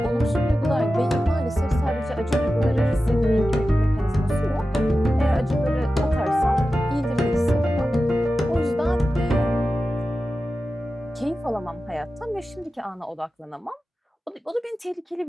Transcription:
Already playing: A#3 A#4
0.04 A#2 A#3 A#4 D5, high conga
0.19 D4 D5, high conga, low conga
0.35 F3 F4 F5, high conga, low conga
0.49 A2 C4 A#4 D5, high conga
0.63 D#4 D#5, high conga
0.79 E3 E4 E5, high conga
0.94 G3 F4 G4 A4 F5, high conga
1.11 high conga
1.26 E2 E3 E4 E5
1.42 high conga
1.56 E2 G3 G4 A4, high conga
1.71 D2, high conga
1.86 D3 D4 D5
2.02 high conga
2.17 F3 F4 A4, high conga
2.31 D3 D4 D5, high conga
2.47 A1 F3 F4 A4, high conga
2.61 C4 C5, high conga, low conga
2.78 D3 D4 D5, high conga, low conga
2.93 A1 F3 F4 A4, high conga
3.07 A#3 A#4, high conga
3.22 D#3 A3 D#4 A4 D#5, high conga
3.37 G3 G4 A4, high conga
3.53 high conga
3.68 G#1 D#3 D#4 D#5
3.84 high conga
3.99 G#1 F#3 F#4 G#4, high conga
4.14 G1, high conga
4.29 D3 D4 D5, high conga
4.44 high conga
4.59 F3 F4 G4, high conga
4.74 D3 A3 D4 A4 D5, high conga
4.89 D2 F3 F4 G4, high conga
5.05 C4 C5, high conga, low conga
5.20 D3 D4 D5, high conga, low conga
5.35 C2 F3 F4 G4, high conga
5.50 D4 D5, high conga
5.66 D#3 D#4 D#5, high conga
5.81 G3 G4 A#4, high conga
5.96 D#4 D#5, high conga
6.11 F2 D#3 D#4 D#5
6.26 G4 G5, high conga
6.41 C2 A3 A4 C5, high conga
6.57 A#1, high conga
6.72 F3 F4 A4 F5 A5, high conga
6.88 high conga
7.03 A#3 A#4 D5, high conga
7.18 F3 A#3 F4 A#4 F5, high conga
7.33 F2 A#3 A#4 D5, high conga
7.48 D4 D5, high conga, low conga
7.63 F3 F4 F5, high conga
7.78 A#1 A#3 C4 A#4 C5 D5, high conga
7.93 A#3 A#4, high conga
8.09 F3 F4 F5, high conga
8.24 A#3 A#4 D5, high conga
8.39 high conga
8.54 F2 F3 F4 F5
8.70 high conga
8.84 C2 A#3 A#4 D5, high conga
8.99 A#1, high conga
9.15 F3 F4 F5, high conga
9.29 A#1 A#3 D4 F4 G4 A#4 C5 D5, low conga

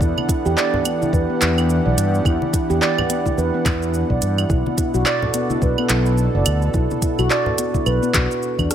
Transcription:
Already playing: B3 D4 A4 F#5
0.00 E2 E3 E4, kick, shaker
0.17 high conga, claves
0.29 E4, kick, closed hi-hat, shaker
0.46 E2 G4, shaker
0.57 D5, clap, shaker
0.74 G4, low conga
0.85 B3, closed hi-hat, claves, shaker
1.02 E4, high conga, shaker
1.13 E2 B4, kick, shaker
1.30 B3
1.41 E2 E4, clap, closed hi-hat, shaker
1.58 claves, shaker
1.70 shaker
1.85 B1 D5
1.97 G2, closed hi-hat, shaker
2.14 shaker
2.25 E2 E4, kick, claves, shaker
2.42 high conga
2.53 E4, kick, closed hi-hat, shaker
2.70 E2 G4, shaker
2.82 D5, clap, shaker
2.98 low conga, claves
3.10 B3, closed hi-hat, shaker
3.25 E4, kick, high bongo, high conga, shaker
3.38 E2 B4, shaker
3.54 B3
3.65 E2 E4, kick, clap, closed hi-hat, low conga, claves, shaker
3.82 shaker
3.94 shaker
4.10 B1 D5, kick
4.22 G2, closed hi-hat, shaker
4.38 claves, shaker
4.50 B1 B2 E4, kick, shaker
4.66 high conga
4.78 E4, kick, closed hi-hat, shaker
4.84 A4
4.94 B1 F#4, shaker
5.06 D5, clap, claves, shaker
5.22 low conga
5.34 B3, closed hi-hat, shaker
5.50 E4, high conga, shaker
5.62 B1 B4, kick, shaker
5.78 B3, claves
5.89 B1 E4, clap, closed hi-hat, shaker
6.06 shaker
6.18 shaker
6.34 F#1 D5
6.46 D2, closed hi-hat, claves, shaker
6.62 shaker
6.74 B1 E4, kick, shaker
6.91 high conga, shaker
7.02 E4, kick, closed hi-hat, high conga, shaker
7.19 B1 F#4, claves, shaker
7.30 D5, clap, shaker
7.46 low conga
7.58 B3, closed hi-hat, shaker
7.74 E4, kick, high bongo, high conga, shaker
7.86 B1 B4, claves, shaker
8.03 B3, shaker
8.14 B1 F#4, kick, clap, closed hi-hat, high bongo, low conga, shaker
8.31 shaker
8.43 shaker
8.59 E2 D4, kick, claves, shaker
8.71 cross-stick, closed hi-hat, shaker

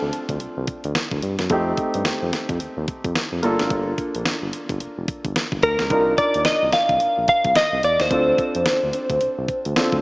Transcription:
Already playing: A3 C4 D4 F4
0.02 D2
0.13 closed hi-hat
0.29 D2, kick, closed hi-hat
0.40 C2, closed hi-hat
0.57 C2
0.67 kick, closed hi-hat
0.84 D2, closed hi-hat
0.95 snare, closed hi-hat
1.11 D2, kick
1.22 G2, closed hi-hat
1.39 F#2, snare, closed hi-hat
1.50 F2 A3 C4 D#4 G4, kick, closed hi-hat
1.77 kick, closed hi-hat
1.94 G2, closed hi-hat
2.05 F2, snare, closed hi-hat
2.22 F2
2.33 snare, closed hi-hat
2.49 F2, kick, closed hi-hat
2.60 closed hi-hat
2.77 D#2
2.88 kick, closed hi-hat
3.04 F2, kick, closed hi-hat
3.15 snare, closed hi-hat
3.32 F2
3.43 G1 A#3 D4 F4 A4, closed hi-hat
3.59 G#1, snare, closed hi-hat
3.70 G1, kick, closed hi-hat
3.98 kick, closed hi-hat
4.15 A#1, closed hi-hat
4.25 G1, snare, closed hi-hat
4.42 G1
4.53 closed hi-hat
4.69 G1, kick, closed hi-hat
4.80 closed hi-hat
4.98 F1
5.08 kick, closed hi-hat
5.25 G1, kick, closed hi-hat
5.36 snare, closed hi-hat
5.52 G1, kick
5.63 D2 A#4, kick, closed hi-hat
5.79 C#2, snare, closed hi-hat
5.90 C2 D4 D#4 F4 A#4, kick, closed hi-hat
6.18 D5, kick, closed hi-hat
6.34 D#2, closed hi-hat
6.45 C2 D#5, snare, closed hi-hat
6.63 C2
6.72 F5, snare, closed hi-hat
6.89 C2, kick, closed hi-hat
7.00 A#1, closed hi-hat
7.18 A#1
7.28 F5, kick, closed hi-hat
7.44 C2, kick, closed hi-hat
7.55 D#5, snare, closed hi-hat
7.73 C2
7.83 E2 D5, closed hi-hat
8.00 D#2 C5, snare, closed hi-hat
8.10 D2 C4 D4 F4 A4, kick, closed hi-hat
8.38 kick, closed hi-hat
8.55 F2, closed hi-hat
8.66 D2, snare, closed hi-hat
8.83 D2
8.93 closed hi-hat
9.10 D2, kick, closed hi-hat
9.21 closed hi-hat
9.38 C2
9.48 kick, closed hi-hat
9.65 D2, closed hi-hat
9.76 C4 D4 F4 A4, snare, closed hi-hat
9.92 D2, kick

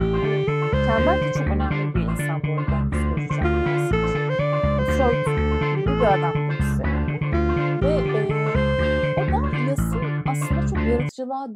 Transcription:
0.00 A1 G4, muted clean electric guitar stroke
0.13 D4 F4 C5
0.23 D3 D4 F4 D5
0.37 muted clean electric guitar stroke
0.48 D3 A4, muted clean electric guitar stroke
0.61 D4 F4 C5
0.72 C#2 D4 F4 C5
0.85 muted clean electric guitar stroke
0.95 D2 D4 F4 C5
1.21 D3, muted clean electric guitar stroke
1.35 D3 D4 F4 C5
1.46 D2, muted clean electric guitar stroke
1.59 D4 F4 C5
1.70 D3 D4 F4 C5
1.84 muted clean electric guitar stroke
1.94 A1, muted clean electric guitar stroke
2.08 D4 F4 C5
2.18 D3 D4 F4 D5
2.33 muted clean electric guitar stroke
2.44 D3, muted clean electric guitar stroke
2.57 D4 F4 C5
2.67 C#2 D4 F4 C5
2.81 muted clean electric guitar stroke
2.92 D2 D4 F4 C5
3.17 D3, muted clean electric guitar stroke
3.30 D3 D4 F4 C5
3.41 D2 F4, muted clean electric guitar stroke
3.53 D4 F4 C5
3.65 D3 D4 F4 C5
3.79 muted clean electric guitar stroke
3.89 A1 A4, muted clean electric guitar stroke
4.03 D4 F4 C5
4.14 D3 D4 F4 D5
4.28 C5, muted clean electric guitar stroke
4.39 D3 D5, muted clean electric guitar stroke
4.52 D4 F4 C5
4.62 C#2 D4 F4 C5
4.77 C5, muted clean electric guitar stroke
4.87 D2 D4 F4 C5
5.12 D3, muted clean electric guitar stroke
5.25 D3 D4 F4 A4 C5
5.36 D2, muted clean electric guitar stroke
5.51 D4 F4 C5
5.61 D3 D4 F4 C5
5.75 G4, muted clean electric guitar stroke
5.86 A1 A4, muted clean electric guitar stroke
5.99 D4 F4 C5
6.09 D3 D4 F4 D5
6.24 muted clean electric guitar stroke
6.35 D3, muted clean electric guitar stroke
6.49 D4 F4 C5
6.59 C#2 D4 F4 C5
6.73 muted clean electric guitar stroke
6.83 D2 D4 F4 C5
7.08 D3, muted clean electric guitar stroke
7.21 D3 D4 F4 C5
7.32 D2 F4, muted clean electric guitar stroke
7.49 D4 F4 C5
7.56 D3 D4 F4 C5
7.73 muted clean electric guitar stroke
7.81 A1 G4, muted clean electric guitar stroke
7.96 D4 F4 C5
8.05 D3 D4 F4
8.09 D5
8.22 muted clean electric guitar stroke
8.29 D3 A4, muted clean electric guitar stroke
8.46 D4 F4 C5
8.54 C#2 D4 F4 C5
8.70 muted clean electric guitar stroke
8.78 D2 D4 F4 C5
9.03 D3, muted clean electric guitar stroke
9.17 D3 D4 F4 C5
9.28 D2, muted clean electric guitar stroke
9.43 D4 F4 C5
9.53 D3 D4 F4 C5
9.68 muted clean electric guitar stroke
9.78 A1, muted clean electric guitar stroke
9.92 D4 F4 C5
10.02 D3 D4 F4 D5
10.18 muted clean electric guitar stroke
10.26 D3, muted clean electric guitar stroke
10.41 D4 F4 C5
10.50 C#2 D4 F4 C5
10.66 muted clean electric guitar stroke
10.75 D2 D4 F4 C5
10.99 D3, muted clean electric guitar stroke

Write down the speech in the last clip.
Hani Kernberg de çok önemli bir insan bu arada hani psikoloji camiası için. Hani Freud gibi bir adam diyeyim size yani. Ve e, o da yasın aslında çok yaratıcılığa